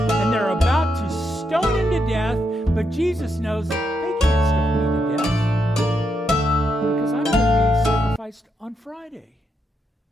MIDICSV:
0, 0, Header, 1, 5, 480
1, 0, Start_track
1, 0, Key_signature, -1, "minor"
1, 0, Tempo, 1034483
1, 1960, Time_signature, 9, 3, 24, 8
1, 3786, End_track
2, 0, Start_track
2, 0, Title_t, "Bouzouki"
2, 0, Program_c, 0, 25
2, 42, Note_on_c, 0, 76, 92
2, 279, Note_off_c, 0, 76, 0
2, 285, Note_on_c, 0, 76, 96
2, 744, Note_off_c, 0, 76, 0
2, 755, Note_on_c, 0, 74, 86
2, 1699, Note_off_c, 0, 74, 0
2, 1726, Note_on_c, 0, 70, 78
2, 1946, Note_off_c, 0, 70, 0
2, 1953, Note_on_c, 0, 73, 94
2, 2386, Note_off_c, 0, 73, 0
2, 2404, Note_on_c, 0, 76, 69
2, 2428, Note_off_c, 0, 76, 0
2, 2430, Note_on_c, 0, 74, 104
2, 2668, Note_off_c, 0, 74, 0
2, 2673, Note_on_c, 0, 74, 88
2, 2916, Note_off_c, 0, 74, 0
2, 2918, Note_on_c, 0, 76, 112
2, 3349, Note_off_c, 0, 76, 0
2, 3366, Note_on_c, 0, 79, 79
2, 3398, Note_off_c, 0, 79, 0
2, 3400, Note_on_c, 0, 77, 94
2, 3624, Note_off_c, 0, 77, 0
2, 3643, Note_on_c, 0, 76, 95
2, 3786, Note_off_c, 0, 76, 0
2, 3786, End_track
3, 0, Start_track
3, 0, Title_t, "Nylon-string guitar"
3, 0, Program_c, 1, 24
3, 0, Note_on_c, 1, 57, 72
3, 32, Note_on_c, 1, 69, 43
3, 34, Note_on_c, 1, 64, 49
3, 37, Note_on_c, 1, 73, 51
3, 262, Note_off_c, 1, 57, 0
3, 272, Note_on_c, 1, 52, 62
3, 419, Note_off_c, 1, 69, 0
3, 420, Note_off_c, 1, 64, 0
3, 422, Note_off_c, 1, 73, 0
3, 508, Note_on_c, 1, 64, 51
3, 510, Note_on_c, 1, 69, 47
3, 513, Note_on_c, 1, 76, 54
3, 741, Note_off_c, 1, 52, 0
3, 749, Note_on_c, 1, 57, 69
3, 897, Note_off_c, 1, 64, 0
3, 897, Note_off_c, 1, 69, 0
3, 898, Note_off_c, 1, 76, 0
3, 994, Note_on_c, 1, 64, 47
3, 996, Note_on_c, 1, 69, 47
3, 997, Note_on_c, 1, 76, 59
3, 1220, Note_off_c, 1, 57, 0
3, 1237, Note_on_c, 1, 52, 69
3, 1381, Note_off_c, 1, 64, 0
3, 1381, Note_off_c, 1, 69, 0
3, 1382, Note_off_c, 1, 76, 0
3, 1476, Note_on_c, 1, 64, 47
3, 1482, Note_on_c, 1, 76, 52
3, 1704, Note_off_c, 1, 52, 0
3, 1706, Note_off_c, 1, 64, 0
3, 1712, Note_on_c, 1, 64, 46
3, 1716, Note_on_c, 1, 73, 52
3, 1865, Note_off_c, 1, 76, 0
3, 1907, Note_off_c, 1, 64, 0
3, 1909, Note_off_c, 1, 73, 0
3, 1961, Note_on_c, 1, 50, 66
3, 2200, Note_on_c, 1, 62, 47
3, 2201, Note_on_c, 1, 65, 47
3, 2202, Note_on_c, 1, 69, 58
3, 2427, Note_off_c, 1, 50, 0
3, 2430, Note_on_c, 1, 53, 65
3, 2584, Note_off_c, 1, 62, 0
3, 2584, Note_off_c, 1, 65, 0
3, 2586, Note_off_c, 1, 69, 0
3, 2680, Note_on_c, 1, 62, 52
3, 2684, Note_on_c, 1, 65, 50
3, 2684, Note_on_c, 1, 69, 52
3, 2901, Note_off_c, 1, 53, 0
3, 2920, Note_on_c, 1, 50, 72
3, 3065, Note_off_c, 1, 62, 0
3, 3066, Note_off_c, 1, 65, 0
3, 3067, Note_off_c, 1, 69, 0
3, 3161, Note_on_c, 1, 62, 54
3, 3163, Note_on_c, 1, 65, 47
3, 3165, Note_on_c, 1, 69, 54
3, 3386, Note_off_c, 1, 50, 0
3, 3397, Note_on_c, 1, 57, 69
3, 3545, Note_off_c, 1, 62, 0
3, 3546, Note_off_c, 1, 65, 0
3, 3548, Note_off_c, 1, 69, 0
3, 3643, Note_on_c, 1, 50, 47
3, 3645, Note_on_c, 1, 65, 44
3, 3646, Note_on_c, 1, 69, 57
3, 3786, Note_off_c, 1, 50, 0
3, 3786, Note_off_c, 1, 57, 0
3, 3786, Note_off_c, 1, 65, 0
3, 3786, Note_off_c, 1, 69, 0
3, 3786, End_track
4, 0, Start_track
4, 0, Title_t, "Bouzouki"
4, 0, Program_c, 2, 25
4, 47, Note_on_c, 2, 61, 82
4, 267, Note_off_c, 2, 61, 0
4, 283, Note_on_c, 2, 61, 73
4, 743, Note_off_c, 2, 61, 0
4, 759, Note_on_c, 2, 57, 71
4, 1701, Note_off_c, 2, 57, 0
4, 1719, Note_on_c, 2, 55, 77
4, 1943, Note_off_c, 2, 55, 0
4, 1966, Note_on_c, 2, 57, 90
4, 2392, Note_off_c, 2, 57, 0
4, 2409, Note_on_c, 2, 61, 61
4, 2435, Note_off_c, 2, 61, 0
4, 2437, Note_on_c, 2, 57, 76
4, 2662, Note_off_c, 2, 57, 0
4, 2683, Note_on_c, 2, 58, 76
4, 2905, Note_off_c, 2, 58, 0
4, 2923, Note_on_c, 2, 57, 87
4, 3351, Note_off_c, 2, 57, 0
4, 3368, Note_on_c, 2, 64, 66
4, 3398, Note_off_c, 2, 64, 0
4, 3406, Note_on_c, 2, 62, 85
4, 3627, Note_off_c, 2, 62, 0
4, 3641, Note_on_c, 2, 61, 80
4, 3786, Note_off_c, 2, 61, 0
4, 3786, End_track
5, 0, Start_track
5, 0, Title_t, "Upright bass"
5, 0, Program_c, 3, 32
5, 0, Note_on_c, 3, 33, 84
5, 132, Note_off_c, 3, 33, 0
5, 279, Note_on_c, 3, 40, 98
5, 615, Note_off_c, 3, 40, 0
5, 759, Note_on_c, 3, 33, 86
5, 1096, Note_off_c, 3, 33, 0
5, 1237, Note_on_c, 3, 40, 100
5, 1742, Note_off_c, 3, 40, 0
5, 1959, Note_on_c, 3, 38, 97
5, 2296, Note_off_c, 3, 38, 0
5, 2441, Note_on_c, 3, 33, 90
5, 2777, Note_off_c, 3, 33, 0
5, 2917, Note_on_c, 3, 38, 86
5, 3087, Note_off_c, 3, 38, 0
5, 3401, Note_on_c, 3, 33, 94
5, 3786, Note_off_c, 3, 33, 0
5, 3786, End_track
0, 0, End_of_file